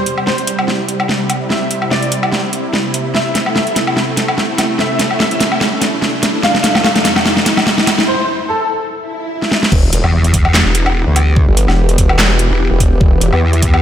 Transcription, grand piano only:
0.00 0.12 C5 medium
0.27 0.46 C5 medium
1.50 1.77 E5 medium
1.91 2.11 D5 medium
3.14 3.41 E5 loud
3.56 3.75 E5 medium
4.79 5.05 E5 medium
5.20 5.40 E5 medium
6.43 6.70 F5 loud
6.84 7.04 F5 medium
8.08 8.34 C5 loud
8.49 8.68 A4 loud

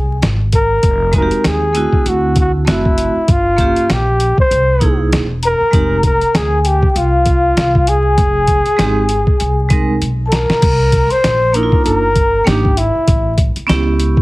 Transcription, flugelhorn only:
0.00 0.19 G#4 loud
0.54 1.11 A#4 medium
1.16 1.49 A#4 medium
1.47 2.10 G#4 medium
2.08 2.38 F#4 medium
2.40 2.53 F#4 medium
2.70 3.33 E4 medium
3.31 3.94 F4 medium
3.92 4.39 G4 medium
4.40 4.99 C5 medium
5.45 6.01 A#4 loud
6.06 6.38 A#4 loud
6.37 6.61 G#4 loud
6.61 6.69 G#4 medium
6.67 6.91 G4 medium
6.91 6.99 G4 medium
6.97 7.90 F4 medium
7.89 10.02 G#4 medium
10.28 10.36 A4 medium
10.34 11.13 A#4 loud
11.12 11.57 C5 loud
11.55 11.85 A#4 medium
11.86 12.49 A#4 loud
12.47 12.80 G4 medium
12.78 13.39 E4 medium

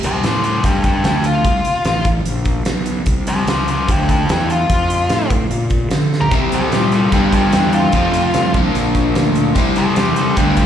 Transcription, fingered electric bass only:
0.00 0.22 C3 medium
0.23 0.63 A2 medium
0.64 1.04 G2 medium
1.04 1.44 D2 medium
1.44 1.64 C2 medium
1.65 muted fingered electric bass stroke soft
1.85 2.25 A1 medium
2.26 2.66 A#1 medium
2.66 3.06 B1 medium
3.06 3.46 C2 medium
3.47 3.87 C#2 medium
3.88 4.28 D2 medium
4.29 4.69 E2 medium
4.70 5.09 F2 medium
5.10 5.49 A2 medium
5.50 5.90 A#2 medium
5.91 6.31 D3 medium
6.32 6.71 C3 medium
6.72 7.11 A#2 medium
7.12 7.52 G2 medium
7.53 7.92 E2 medium
7.92 8.33 F2 medium
8.34 8.74 C2 medium
8.75 9.14 A#1 medium
9.16 9.55 D2 loud
9.56 9.96 C2 medium
9.97 10.16 E2 medium
10.17 muted fingered electric bass stroke soft
10.37 10.65 D2 medium

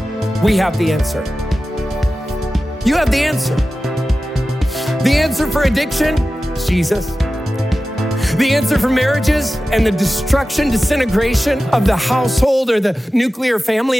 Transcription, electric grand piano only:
0.00 0.96 A2 medium
0.00 0.96 C4 medium
0.00 0.96 E4 medium
0.00 0.96 A4 medium
0.00 0.96 E5 loud
1.00 1.74 D3 medium
1.00 1.74 A3 medium
1.00 1.74 D4 medium
1.00 1.74 F#4 medium
1.00 1.74 D5 loud
1.77 3.03 D3 medium
1.77 3.03 A3 medium
1.77 3.03 D4 medium
1.77 3.03 F#4 medium
1.77 3.03 D5 medium
3.07 3.81 C3 medium
3.07 3.81 C4 medium
3.07 3.81 E4 medium
3.07 3.81 G4 medium
3.07 3.81 E5 loud
3.84 4.72 C3 medium
3.84 4.72 C4 medium
3.84 4.72 E4 medium
3.84 4.72 G4 medium
3.84 4.72 E5 loud
4.75 4.84 C3 medium
4.75 4.85 C4 medium
4.75 4.85 E4 medium
4.75 4.84 G4 medium
4.75 4.84 E5 loud
4.88 5.10 C4 medium
4.88 5.10 E4 medium
4.88 5.10 G4 medium
4.88 5.10 E5 loud
5.13 5.88 E3 medium
5.13 5.88 B3 medium
5.13 5.88 E4 medium
5.13 5.88 G4 medium
5.13 5.88 E5 medium
5.91 7.17 E3 medium
5.91 7.17 B3 medium
5.91 7.17 E4 medium
5.91 7.17 G4 medium
5.91 7.17 E5 loud
7.20 7.95 A2 medium
7.20 7.95 C4 medium
7.20 7.95 E4 medium
7.20 7.95 A4 medium
7.20 7.95 E5 loud
7.98 9.24 A2 medium
7.98 9.24 C4 medium
7.98 9.24 E4 medium
7.98 9.24 A4 medium
7.98 9.24 E5 loud
9.27 10.02 D3 medium
9.27 10.02 A3 medium
9.27 10.02 D4 medium
9.27 10.02 F#4 medium
9.27 10.02 D5 loud
10.05 11.31 D3 medium
10.05 11.31 A3 medium
10.05 11.31 D4 medium
10.05 11.31 F#4 medium
10.05 11.31 D5 medium
11.34 12.09 C3 medium
11.34 12.09 C4 medium
11.34 12.09 E4 medium
11.34 12.09 G4 medium
11.34 12.09 E5 loud
12.12 12.44 C3 medium
12.12 12.44 C4 medium
12.12 12.44 E4 medium
12.12 12.44 G4 medium
12.12 12.44 E5 loud

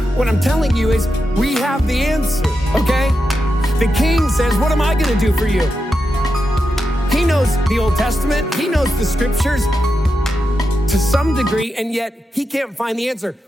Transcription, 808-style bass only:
0.00 0.28 F#1 loud
0.27 0.48 F#2 loud
0.49 0.69 F#1 loud
0.70 0.91 D#1 loud
0.92 1.44 D#1 loud
1.79 2.42 D#1 loud
2.44 2.78 G#1 loud
2.77 2.95 B1 loud
2.93 3.09 G#1 loud
3.10 3.93 G#1 loud
3.97 4.17 G#1 loud
4.18 5.23 G#1 loud
5.27 5.69 G#1 loud
5.92 6.55 F#1 loud
6.57 7.24 F#1 loud
7.23 7.43 F#2 loud
7.44 7.65 F#1 loud
7.66 7.87 D#1 loud
7.88 8.40 D#1 loud
8.75 9.37 D#1 loud
9.40 9.74 G#1 loud
9.73 9.90 B1 loud
9.89 10.04 G#1 medium
10.05 10.89 G#1 loud
10.92 11.13 G#1 loud

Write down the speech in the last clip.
What I'm telling you is we have the answer, okay? The king says, What am I going to do for you? He knows the Old Testament, he knows the scriptures to some degree, and yet he can't find the answer.